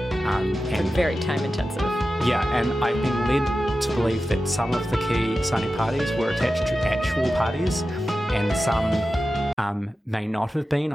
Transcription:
Already playing: B3 D#4 A4 B4
0.10 D#2 F#3 B3 D#4 F#4 A4, kick, closed hi-hat
0.31 B1 F#3 B3 D#4 G#4 A4, kick, closed hi-hat
0.53 B2 D#3 F#3 B3 D#4 F#4 A4, snare
0.64 snare
0.73 D#2 F#3 B3 D#4 A4, snare
0.84 snare
0.95 E2 E3 F#3 B3 E4 G#4, kick, crash
1.16 B3 E4 F#4 G#4, ride
1.26 G#2
1.37 F#3 B3 E4 G#4, snare, clap, ride
1.58 B3 E4 G#4 A4, kick, ride
1.78 E3 F#3 B3 E4 G#4, kick, clap, ride
2.00 E2 B3 E4 G#4 B4, kick, snare, ride
2.21 F#3 B3 E4 G#4 A4, snare, clap, ride
2.42 C#2 B3 F4 G#4, kick, crash
2.63 C#2 C#3 G#3 B3 F4 G#4, hi-hat pedal, ride
2.84 B3 F4 G#4, ride
2.94 C#2 A3
3.04 G#1 G#3 B3 F4 G#4, snare, clap, ride
3.26 C#2 B3 F4 G#4, kick, ride
3.46 C#3 G#3 B3 F4 G#4, kick, clap, ride
3.68 C#2 B3 F4 G#4 B4, kick, snare, ride
3.89 G#3 B3 F4 G#4 A4, snare, clap, ride
4.09 F1 B3 F4 G#4, open hi-hat, ride
4.30 F#1 F#3 C#4 F#4 G#4 A4, kick, hi-hat pedal, ride
4.51 C#4 F#4 A4, ride
4.62 A1
4.72 F#3 C#4 F#4 A4, snare, clap, ride
4.93 C#4 F#4 A4 B4, kick, ride
5.14 F#3 C#4 F#4 A4, kick, clap, ride
5.35 F#1 F#4 A4 C#5, kick, snare, ride
5.56 F#3 C#4 F#4 A4 B4, snare, clap, ride
5.77 G#1 C#4 F#4 A4, open hi-hat, ride
5.98 A1 A3 B3 E4 A4 C#5, hi-hat pedal, ride
6.20 B3 E4 A4, ride
6.30 A1 B4
6.40 E2 A3 B3 E4 A4 D#5, snare, clap, ride
6.62 B1 B3 E4 A4, kick, ride
6.82 A3 B3 E4 A4, kick, clap, ride
7.03 E2 B3 E4 A4 C#5, kick, snare, ride
7.24 A3 B3 E4 A4 B4, snare, clap, ride
7.45 F#1 B3 E4 A4, ride
7.67 E2 E3 F#3 B3 E4 G#4, kick, ride
7.88 B3 E4 F#4 G#4, ride
7.98 G#2
8.08 F#3 B3 E4 G#4, snare, clap, ride
8.30 B3 E4 G#4 A4 B4, kick, ride
8.50 E3 F#3 B3 E4 G#4 E5, kick, clap, ride
8.72 E2 B3 E4 G#4 B4 E5, kick, snare, ride
8.92 F#3 B3 E4 G#4 A4, snare, clap, ride
9.14 C#2 B3 F4 G#4 F5, kick, crash
9.34 C#2 C#3 G#3 B3 F4 G#4, hi-hat pedal, ride

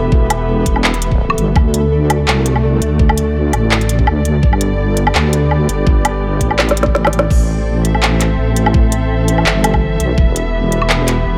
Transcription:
Already playing: E1 E3 B3 G4 A4 E5
0.12 kick
0.30 closed hi-hat, low woodblock
0.66 E1, kick, closed hi-hat
0.76 low woodblock
0.84 clap
0.94 closed hi-hat
1.02 closed hi-hat
1.12 kick
1.30 low woodblock
1.38 G1, closed hi-hat
1.56 D2 D3, kick, low woodblock
1.71 A3, closed hi-hat
1.86 F#4
1.92 D5
2.10 closed hi-hat, low woodblock
2.28 C2, clap
2.46 closed hi-hat
2.56 low woodblock
2.81 D2, closed hi-hat
2.99 kick
3.09 low woodblock
3.18 closed hi-hat
3.53 A1, closed hi-hat, low woodblock
3.71 clap
3.81 closed hi-hat
3.89 closed hi-hat
3.99 kick
4.07 D2, low woodblock
4.25 closed hi-hat
4.43 G1, kick
4.53 low woodblock
4.59 B3 G4, closed hi-hat
4.97 closed hi-hat
5.07 low woodblock
5.15 D2, clap
5.33 closed hi-hat
5.51 low woodblock
5.69 G1, closed hi-hat
5.87 kick
6.05 closed hi-hat, low woodblock
6.41 A1, kick, closed hi-hat
6.51 low woodblock
6.59 snare, clap
6.69 snare, closed hi-hat
6.77 closed hi-hat
6.83 kick, snare
6.95 snare
7.05 snare, low woodblock
7.13 closed hi-hat
7.19 snare
7.30 A1 E3, kick, crash
7.37 C4
7.53 A4
7.85 E5, closed hi-hat
7.95 low woodblock
8.03 clap
8.21 clap, closed hi-hat
8.38 A1
8.56 closed hi-hat
8.66 low woodblock
8.74 kick
8.92 closed hi-hat
9.28 closed hi-hat
9.38 low woodblock
9.46 G1, clap
9.64 closed hi-hat, low woodblock
9.74 kick, low woodblock
10.00 B1, closed hi-hat
10.18 E1 B3, kick
10.36 closed hi-hat
10.42 G4
10.72 closed hi-hat
10.82 low woodblock
10.90 clap
11.08 clap, closed hi-hat
11.26 E1

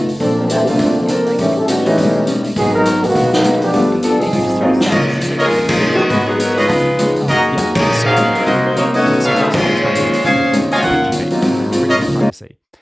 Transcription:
Already playing: F#1 A3 D#4 F4
0.09 open hi-hat
0.18 A#1 F3 A#3 C4 D4 A4 C5, kick, open hi-hat
0.37 F3 C4 D4 A#4
0.49 E3 A3 A#3 C4 D4 G4 A4 C5, closed hi-hat
0.67 B1 D3 A3 A#3 C4 D4 F4, open hi-hat
0.79 F1 A#3 D4 A4 C5, kick, open hi-hat
0.98 F3 C4 D4 A4
1.08 F3 A#3 C4 D4 A4 A#4 C5, closed hi-hat
1.26 open hi-hat
1.38 A1 A2 E3 G3 A3 C#4 D#4 G4, kick, open hi-hat
1.57 G3 C#4 E4 A4
1.68 A2 D#3 G3 B3 C#4 D#4 F#4, closed hi-hat
1.86 E3 G3 A3 C#4 D#4 E4, open hi-hat
1.98 E1 A2 G3 A3 C#4 D#4, kick, open hi-hat
2.27 A2 G3 C#4 D#4, closed hi-hat
2.44 open hi-hat
2.56 G#1 F#3 G#3 B3 D#4 F#4 G#4 A#4, kick, open hi-hat
2.75 F#3 B3 D#4 A#4
2.85 G#3 B3 F#4 A#4, closed hi-hat
3.02 A1 D#3 A#3 B3 F#4, open hi-hat
3.15 B1 G#3 B3 F#4 A#4, kick, open hi-hat
3.33 F#3 A#3 B3 D#4, snare
3.44 F#3 G#3 A#3 B3 D#4 F#4 A#4, closed hi-hat
3.62 F3 B3 D4 G4, open hi-hat
3.73 G1 G3 A3 B3 D4 F4 A4, kick, open hi-hat
4.03 F3 G3 B3 D4 F4 A4, closed hi-hat
4.19 F1 F#3 C4 D#4 G#4, open hi-hat
4.31 G#1 G#2 F#3 C4 F4, kick, open hi-hat
4.61 G#2 F#3 A#3 C4 D#4 F4
4.81 snare
4.90 C#2 C#3 F3 G#3 A#3 C#4 D#4 F4 A#4 C#5 D#5, kick, crash
5.21 C#3 F3 A#3 D#4, closed hi-hat
5.38 G#3 D#4 F4 A#4 C#5 D#5, open hi-hat
5.51 F2 C#3 F3 A#3 D#4, kick, open hi-hat
5.68 F3 A#3 D#4 G#4, kick, crash
5.79 C#3 F3 G#3 A#3 C#4 D#4 G#4
5.96 F#2 D#3 G#3 B3 F#4
6.08 G#2 F#3 G#3 A#3 B3 D#4 F#4 G#4 B4 D#5, kick, open hi-hat
6.25 F#3 B3 D#4 G#4
6.36 G#2 F#3 B3 D#4 A#4, closed hi-hat
6.55 G#3 D#4 F4 B4 C#5 D#5, open hi-hat
6.68 C#2 C#3 F3 B3 D#4, kick, open hi-hat
6.99 C#3 F3 G#3 B3 C#4 D#4 G#4, closed hi-hat
7.16 C#3, open hi-hat
7.28 F#2 F#3 A#3 D#4 F#4 G#4 A#4 D#5, kick, open hi-hat
7.56 F2 F#3 A#3 D#4 G#4, closed hi-hat
7.75 A#3 D#4 G#4 C#5, kick, crash
7.86 A#2 F#3 A#3 D#4 G#4
8.04 A#3 D#4 F#4 G#4 A#4 C5 F5
8.16 F#3 G#3 A#3 C#4 D#4 F#4 G#4, closed hi-hat
8.26 G#2
8.35 G2 F#3 C4 D#4 A#4, open hi-hat
8.45 C2 C3 F#3 A#3 D#4 F#4 A#4 C5 D#5, kick, open hi-hat
8.66 A#3 D#4 F#4 C5
8.76 C3 F#3 A#3 D#4 F#4 C#5, closed hi-hat
8.93 A3 B3 C#4 D#4 F#4 A4 D#5, open hi-hat
9.05 B1 B2 D#3 A3 C#4, kick, open hi-hat
9.24 A3 D#4 F#4 A4 B4 C#5 F5
9.34 B1 B2 D#3 A3 C#4 D#4 F#4 B4, closed hi-hat
9.54 G#3 C#4 F4 C5, kick, crash
9.64 A#1 A#2 D#3 G#3 C#4
9.82 G#3 F4 C5 C#5
9.95 A#2 D#3 G#3 C#4, closed hi-hat
10.12 muted upright bass stroke, open hi-hat
10.24 F1 A#2 D#3 G#3 C#4 G#4 C5 F5, kick, open hi-hat
10.53 A#2 D#3 G#3 C4 C#4 D#4 F4, closed hi-hat
10.71 F4 F#4 C5 C#5 D#5 F5 G#5, open hi-hat
10.82 D#2 D#3 F#3 C#4 F4 A#4 F#5, kick, open hi-hat
11.11 G1 D#3 F#3 C#4 F4, closed hi-hat
11.30 F#3 A#3 C4 D#4 F4, open hi-hat
11.41 G#1 G#2 F#3 C4 F4, kick, open hi-hat
11.71 G#2 F#3 C4 F4, closed hi-hat
11.89 F4 A#4 C#5 D#5, open hi-hat
12.00 C#2 C#3 F3 A#3 D#4, kick, open hi-hat
12.21 G#3 A#3 C#4 D#4 F4

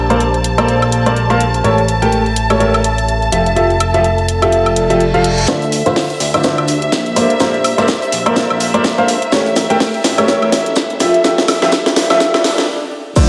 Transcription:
Already playing: A#1 D4 G4 C5 A5
0.10 A#3 A4 A#4 C5 D5, closed hi-hat
0.20 closed hi-hat
0.34 closed hi-hat
0.44 closed hi-hat
0.58 A#3 A4 A#4 C5 D5, closed hi-hat, high woodblock
0.68 closed hi-hat
0.82 closed hi-hat, high woodblock
0.92 closed hi-hat
1.06 A#3 A4 A#4 C5 D5, closed hi-hat
1.16 closed hi-hat
1.30 A#3 A4 A#4 C5 F5, closed hi-hat
1.40 closed hi-hat
1.54 closed hi-hat
1.64 A1 A3 G4 A4 A#4 C#5 E5, closed hi-hat
1.78 closed hi-hat
1.88 closed hi-hat
1.95 A4
2.02 A3 G4 A4 A#4 G5, closed hi-hat
2.12 closed hi-hat
2.26 closed hi-hat
2.36 closed hi-hat
2.50 A3 G4 A4 A#4 C#5, closed hi-hat, high woodblock
2.60 A3 G4 A4 A#4 C#5, closed hi-hat
2.74 closed hi-hat, high woodblock
2.84 closed hi-hat
2.98 closed hi-hat
3.08 closed hi-hat
3.22 closed hi-hat
3.32 F1 F3 F4 G4 A4 E5, closed hi-hat
3.46 closed hi-hat
3.56 F3 F4 G4 A4 E5, closed hi-hat
3.70 closed hi-hat
3.77 D5, closed hi-hat, high woodblock
3.94 F3 F4 G4 A4 E5, closed hi-hat
4.04 closed hi-hat
4.18 closed hi-hat
4.28 closed hi-hat
4.42 F3 F4 G4 A4 E5, closed hi-hat, high woodblock
4.52 closed hi-hat, reverse cymbal
4.66 closed hi-hat, high woodblock
4.76 closed hi-hat
4.90 F3 F4 G4 A4 E5, closed hi-hat
5.00 closed hi-hat
5.14 F3 F4 G4 A4 F5, closed hi-hat
5.24 closed hi-hat
5.38 closed hi-hat
5.47 D2 D3 D4 E4 F4 C5 D5 E5, kick, snare, closed hi-hat, shaker
5.62 closed hi-hat
5.72 open hi-hat, shaker
5.80 G4
5.85 A1 D3 E4 F4 C5 F5, snare, closed hi-hat
5.96 kick, snare, closed hi-hat, open hi-hat
6.10 closed hi-hat
6.20 D2, snare, open hi-hat, shaker
6.24 C5
6.34 D3 E4 F4 C5 D5, snare, closed hi-hat, high woodblock
6.44 D3 E4 F4 C5 D5, kick, snare, closed hi-hat, shaker
6.58 D2, closed hi-hat, high woodblock
6.68 open hi-hat, shaker
6.82 closed hi-hat
6.92 A#1, kick, snare, closed hi-hat, shaker
7.06 closed hi-hat
7.16 A#3 A4 A#4 C5 D5, open hi-hat, shaker
7.30 closed hi-hat
7.40 A#1 A#3 A4 A#4 C5 D5, kick, snare, closed hi-hat, shaker
7.54 closed hi-hat
7.64 open hi-hat, high woodblock, shaker
7.78 F1 A#3 A4 A#4 C5 D5, snare, closed hi-hat
7.88 kick, snare, closed hi-hat, shaker
8.02 closed hi-hat
8.12 A#1, open hi-hat, shaker
8.26 A#3 A4 A#4 C5 D5, closed hi-hat, high woodblock
8.36 kick, snare, closed hi-hat, shaker
8.50 A#1, closed hi-hat, high woodblock
8.60 open hi-hat, shaker
8.74 A#3 A4 A#4 C5 D5, closed hi-hat
8.84 A#1, kick, snare, closed hi-hat, shaker
8.98 A#3 A4 A#4 C5 F5, closed hi-hat
9.08 open hi-hat, shaker
9.22 closed hi-hat
9.32 A1 A3 G4 A4 A#4 C#5 E5, kick, snare, closed hi-hat, shaker
9.46 closed hi-hat
9.56 snare, open hi-hat, shaker
9.67 E1 A3 G4 A4 A#4 C#5 G5, snare, closed hi-hat
9.80 kick, snare, closed hi-hat, open hi-hat
9.94 closed hi-hat
10.04 A1, snare, open hi-hat, shaker
10.18 A3 G4 A4 A#4 C#5, snare, closed hi-hat, high woodblock
10.28 A3 G4 A4 A#4 C#5, kick, snare, closed hi-hat, shaker
10.42 A1, closed hi-hat, high woodblock
10.52 snare, open hi-hat, shaker
10.66 closed hi-hat
10.76 F1, kick, snare, closed hi-hat, shaker
10.90 closed hi-hat
11.00 F3 F4 G4 A4 E5, snare, open hi-hat, shaker
11.14 closed hi-hat
11.24 F1 F3 F4 G4 A4 E5, kick, snare, closed hi-hat, shaker
11.38 snare, closed hi-hat
11.48 snare, open hi-hat, high woodblock, shaker
11.54 D5
11.62 C2 F3 F4 G4 A4 E5, snare, open hi-hat
11.72 kick, snare, closed hi-hat, shaker
11.86 snare, closed hi-hat
11.96 F1, snare, open hi-hat, shaker
12.10 F3 F4 G4 A4 E5, snare, closed hi-hat, high woodblock
12.20 kick, snare, closed hi-hat, swell, shaker
12.34 F1, snare, closed hi-hat, high woodblock
12.44 snare, open hi-hat
12.58 snare, closed hi-hat, open hi-hat
13.16 D2 D3 E4 F4 C5 D5 E5, kick, closed hi-hat, crash, downlifter, cabasa, shaker

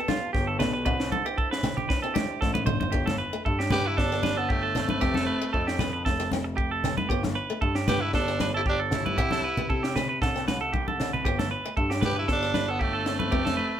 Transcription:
Already playing: B3 G4 A4
0.08 D4 F4, snare, high conga
0.33 G1 G4, kick, snare
0.47 A4
0.59 B1 D4 B4, snare, low conga
0.73 B4
0.85 C2 D4 E4 B4 C5, kick
1.00 snare
1.12 A4, high conga
1.25 B3 G4
1.38 A4, kick
1.51 B4, snare
1.63 C4, snare, low conga
1.77 G4, low conga
1.89 B4, kick, snare
2.02 C4 A4
2.14 D4 G4, snare, high conga
2.41 A1 A4, kick, snare
2.54 B4, high conga
2.66 G1 D4 C5, mid tom, high conga, low conga
2.80 C5, floor tom, high conga
2.92 G1 D4 G4, kick
3.06 A4, snare, high conga
3.18 B4
3.33 A3
3.45 G2 A4, kick
3.59 G4, snare
3.70 B3 G4 B4, snare, high conga, low conga
3.85 E4 G4 B4
3.97 G1 D4 G4 A4, kick, snare
4.12 B3, snare
4.23 D4 B4, snare, high conga
4.37 B3 D4 A4
4.49 A3 D4 G4, kick
4.63 A4
4.75 A3 C4 D4, snare, low conga
4.89 B4, high conga
5.01 F1 B3 G4, kick, snare
5.14 A4, snare, high conga
5.27 B4
5.42 A3
5.53 F2 A4, kick
5.67 G4, snare
5.79 B3 B4, snare, high conga, low conga
5.93 B4
6.05 F1 A4, kick, snare
6.20 muted steel-string acoustic guitar stroke, snare
6.31 C4, snare, high conga
6.44 muted clean electric guitar stroke
6.57 G4, kick
6.71 A4
6.84 C4, snare, low conga
6.97 B4, high conga
7.09 G1 B3 G4, kick
7.23 snare, high conga
7.35 B4
7.50 A3
7.61 G2 A4, kick
7.75 G4, snare
7.88 B3 G4 B4, snare, high conga, low conga
8.01 E4 G4 B4
8.13 G1 D4 G4 A4, kick, snare
8.28 B3, snare
8.39 D4 B4, snare, high conga
8.54 E4 G4 A4
8.66 D4 G4, kick
8.79 A4
8.91 D4 E4, snare, low conga
8.96 G4
9.06 B4, high conga
9.18 C2 G4, muted steel-string acoustic guitar stroke, kick
9.31 A4, snare, high conga
9.44 B4
9.57 B3, low conga
9.70 C3 A4, kick
9.83 G4, snare
9.95 C4 B4, snare, low conga
10.09 B4
10.22 C2 A4, kick, snare
10.36 C4, snare
10.48 B4, snare, high conga
10.61 A4
10.73 G4, kick, high conga
10.88 A4, high conga
11.00 D4, snare, low conga
11.13 B4, low conga
11.25 G1 B3 G4, kick
11.39 A4, snare, high conga
11.51 B4
11.65 A3
11.77 G2 A4, kick
11.90 G4, snare
12.01 B3 B4, snare, high conga, low conga
12.05 G4 B4
12.16 E4 B4
12.20 G4
12.28 G1 D4 A4, kick, snare
12.32 G4
12.43 B3, snare
12.54 D4 B4, snare, high conga
12.68 B3 D4 A4
12.79 A3 G4, kick
12.84 D4
12.93 A4
13.06 A3 C4 D4, snare
13.19 B4, high conga
13.31 F1 B3 G4, kick
13.45 A4, snare, high conga
13.57 B4

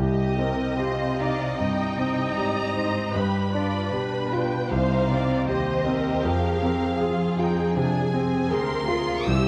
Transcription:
Already playing: C2 G4 D#5
0.00 C3 D#5
0.39 C4 A#4
0.79 F4 G4 C5
1.18 D#4 D5 F5
1.59 G2 D#5 G5
1.98 C4
2.36 G#2 G4 D5 A#5
2.75 D#4 C5
3.14 G2 G4 B4 B5
3.54 D4 F4 D5
3.92 B2 D4 G4 B4
4.32 F4 G5
4.71 C2 C3 D#4 C5 F5
5.09 C4 D5
5.47 D#2 G4 C5 D#5
5.86 C4 A#4
6.25 F2 G#4 A#4 F5
6.62 C4
7.01 F4 G#4
7.39 D#4 F4 G5
7.77 C3 D4 G#5
8.14 C4
8.51 D2 G4 G#4 A#4 C6
8.88 F4 G#4
9.27 C2 C3 G4 C5 E6

